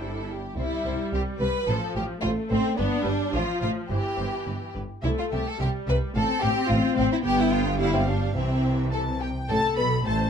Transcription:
0.00 0.36 G1 soft
0.00 0.37 G3 soft
0.00 0.36 D4 soft
0.00 0.27 E4 soft
0.00 0.27 A4 soft
0.30 0.58 G4 soft
0.56 0.65 C2 medium
0.56 1.64 G3 medium
0.56 1.09 E4 medium
0.56 0.66 C5 soft
0.85 0.93 C2 soft
0.85 0.93 C2 medium
0.85 0.94 C5 soft
1.13 1.21 C2 medium
1.13 1.21 G4 medium
1.13 1.21 C5 soft
1.39 1.48 C2 medium
1.39 1.49 C2 medium
1.39 1.67 B4 medium
1.39 1.49 C5 soft
1.67 1.76 A1 medium
1.67 1.76 A2 medium
1.67 2.22 F3 medium
1.67 1.96 A4 medium
1.67 1.77 C5 medium
1.95 2.04 A1 medium
1.95 2.03 A2 medium
1.95 2.03 G4 medium
1.95 2.05 C5 medium
2.22 2.32 A1 medium
2.22 2.31 A2 medium
2.22 2.77 A3 medium
2.22 2.30 F4 medium
2.22 2.33 C5 medium
2.49 2.60 A1 medium
2.49 2.59 A2 medium
2.49 2.78 C4 loud
2.49 2.57 C5 medium
2.77 2.87 G1 medium
2.77 2.87 G2 medium
2.77 3.06 B3 medium
2.77 3.33 D4 medium
2.77 2.85 B4 medium
3.05 3.14 G1 medium
3.05 3.14 G2 medium
3.05 3.34 G3 medium
3.05 3.13 B4 medium
3.33 3.42 A1 medium
3.33 3.42 A2 medium
3.33 3.90 F3 medium
3.33 3.60 F4 medium
3.33 3.42 C5 medium
3.61 3.70 A1 medium
3.61 3.70 A2 medium
3.61 3.69 F4 medium
3.61 3.69 C5 soft
3.88 3.98 G1 medium
3.88 3.98 G2 medium
3.88 4.75 E3 medium
3.88 4.73 G4 medium
3.88 3.96 C5 medium
4.17 4.27 G1 soft
4.17 4.27 G2 soft
4.17 4.25 C5 soft
4.45 4.55 G1 medium
4.45 4.55 G2 medium
4.45 4.53 B4 soft
4.74 4.84 G1 medium
4.74 4.83 G2 soft
4.74 4.82 B4 soft
5.02 5.12 C2 medium
5.02 5.11 C3 medium
5.02 5.55 A3 medium
5.02 5.09 E4 medium
5.02 5.10 E5 medium
5.18 5.24 F4 medium
5.32 5.40 C2 medium
5.32 5.40 C3 medium
5.32 5.46 G4 medium
5.32 5.40 E5 medium
5.48 5.61 A4 medium
5.59 5.68 C2 medium
5.59 5.68 C3 medium
5.59 6.15 G3 medium
5.59 5.68 G4 medium
5.59 5.67 E5 medium
5.87 5.96 C2 medium
5.87 5.95 C3 medium
5.87 5.97 B4 medium
5.87 5.95 E5 medium
6.15 6.24 A1 medium
6.15 6.23 A2 medium
6.15 7.22 C4 medium
6.15 6.43 A4 medium
6.15 6.23 F5 medium
6.40 6.51 A1 medium
6.40 6.50 A2 medium
6.40 6.70 G4 loud
6.40 6.48 F5 medium
6.68 6.78 A1 medium
6.68 6.77 A2 medium
6.68 6.97 F4 medium
6.68 6.76 F5 medium
6.95 7.06 A1 medium
6.95 7.04 A2 medium
6.95 7.10 C4 loud
6.95 7.03 F5 medium
7.12 7.17 E4 medium
7.23 8.33 G1 medium
7.23 8.32 G2 medium
7.23 7.79 B3 medium
7.23 7.38 G4 loud
7.23 7.75 G5 medium
7.40 7.53 E4 medium
7.53 7.80 F4 medium
7.79 8.35 G3 medium
7.79 7.93 E4 medium
7.79 8.36 F5 medium
7.94 8.08 C4 medium
8.09 8.37 D4 medium
8.35 9.28 C2 medium
8.35 9.27 C3 medium
8.35 9.19 E3 medium
8.35 8.92 C4 medium
8.35 8.87 E5 medium
8.91 9.01 A4 medium
8.91 9.18 A5 medium
9.20 9.29 G4 medium
9.20 9.49 G5 medium
9.48 9.58 A1 medium
9.48 9.57 A2 medium
9.48 10.01 A4 medium
9.48 9.56 A4 medium
9.48 9.78 A5 loud
9.76 10.05 B1 medium
9.76 10.05 B2 medium
9.76 9.84 B4 medium
9.76 10.05 B5 medium
10.05 10.29 A1 medium
10.05 10.29 A2 medium
10.05 10.14 A4 medium
10.05 10.29 C5 medium
10.05 10.29 A5 medium

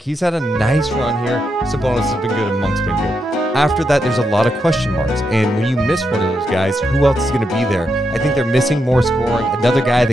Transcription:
0.39 0.56 B4 medium
0.54 1.01 C#2 medium
0.54 0.79 C#5 medium
0.78 0.90 A4 medium
0.91 1.10 G#3 medium
0.91 1.10 B3 soft
0.91 1.10 C#4 soft
0.91 1.10 E4 soft
0.91 1.15 G#4 medium
1.13 1.26 F#4 medium
1.24 1.45 G#3 soft
1.24 1.45 B3 soft
1.24 1.46 C#4 soft
1.24 1.45 E4 medium
1.24 1.46 E4 soft
1.45 1.61 G#4 medium
1.59 2.06 G#1 medium
1.59 1.80 F#4 medium
1.79 1.96 E4 medium
1.95 2.15 G#3 soft
1.95 2.15 B3 soft
1.95 2.15 C#4 soft
1.95 2.15 E4 medium
1.95 2.15 G#4 medium
2.15 2.31 A4 medium
2.29 2.48 G#3 medium
2.29 2.48 B3 soft
2.29 2.49 C#4 soft
2.29 2.49 E4 soft
2.29 2.47 B4 medium
2.49 2.63 B4 medium
2.63 3.08 G#1 medium
2.63 2.87 C5 loud
2.87 2.99 G#4 medium
2.97 3.17 G#3 medium
2.97 3.17 C4 soft
2.97 3.17 D#4 soft
2.97 3.17 F#4 soft
2.97 3.23 F#4 medium
3.21 3.33 E4 medium
3.32 3.52 G#3 soft
3.32 3.52 C4 soft
3.32 3.52 D#4 medium
3.32 3.53 D#4 medium
3.32 3.52 F#4 medium
3.52 3.67 F#4 medium
3.68 4.14 D#2 medium
3.68 3.87 G#4 medium
3.87 4.03 C5 medium
4.02 4.21 G#3 medium
4.02 4.22 C4 soft
4.02 4.22 D#4 soft
4.02 4.22 F#4 soft
4.02 4.22 D#5 medium
4.21 4.38 C#5 medium
4.37 4.57 G#3 soft
4.37 4.57 C4 soft
4.37 4.58 D#4 soft
4.37 4.58 F#4 medium
4.37 4.57 C5 medium
4.58 4.74 C#5 medium
4.71 5.19 B1 medium
4.71 4.97 D#5 medium
4.94 5.08 C#5 medium
5.06 5.28 A3 soft
5.06 5.28 B3 soft
5.06 5.28 D#4 soft
5.06 5.32 B4 medium
5.10 5.29 F#4 medium
5.31 5.48 A4 medium
5.43 5.63 A3 medium
5.43 5.63 B3 soft
5.43 5.63 D#4 soft
5.43 5.63 F#4 soft
5.62 5.69 C#5 medium
5.77 6.24 F#2 medium
5.77 6.02 D#5 loud
6.00 6.13 B4 medium
6.11 6.32 A3 soft
6.11 6.33 B3 soft
6.11 6.33 D#4 soft
6.11 6.33 F#4 soft
6.11 6.36 A4 medium
6.35 6.52 G#4 medium
6.47 6.66 A3 soft
6.47 6.67 B3 soft
6.47 6.67 D#4 medium
6.47 6.67 F#4 medium
6.67 6.83 B4 medium
6.81 7.27 C#2 medium
6.81 7.06 C#5 medium
7.04 7.16 A4 medium
7.16 7.35 G#3 medium
7.16 7.35 B3 soft
7.16 7.36 C#4 soft
7.16 7.36 E4 medium
7.16 7.40 G#4 medium
7.40 7.52 F#4 medium
7.50 7.69 G#3 medium
7.50 7.70 B3 soft
7.50 7.70 C#4 medium
7.50 7.70 E4 medium
7.50 7.79 E4 medium
7.78 7.81 G#4 medium
7.86 8.32 G#1 medium
7.86 8.72 C#5 medium
8.20 8.40 G#3 soft
8.20 8.40 B3 soft
8.20 8.40 C#4 soft
8.20 8.40 E4 soft
8.56 8.76 G#3 medium
8.56 8.76 B3 medium
8.56 8.76 C#4 soft
8.56 8.76 E4 medium
8.91 9.37 E1 medium
8.91 9.01 B4 medium
9.03 9.29 A4 medium
9.27 9.46 G#3 medium
9.27 9.46 B3 soft
9.27 9.46 C#4 soft
9.27 9.46 E4 medium
9.27 9.37 G#4 medium
9.38 9.64 G#4 medium
9.62 9.81 G#3 medium
9.62 9.81 B3 soft
9.62 9.81 C#4 soft
9.62 9.82 E4 medium
9.62 9.83 B4 medium
9.85 9.99 D#5 medium
9.96 10.08 A1 medium
9.96 10.08 C#5 medium

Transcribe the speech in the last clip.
he's had a nice run here. Sabonis has been good and Monk's been good. After that, there's a lot of question marks. And when you miss one of those guys, who else is going to be there? I think they're missing more scoring. Another guy that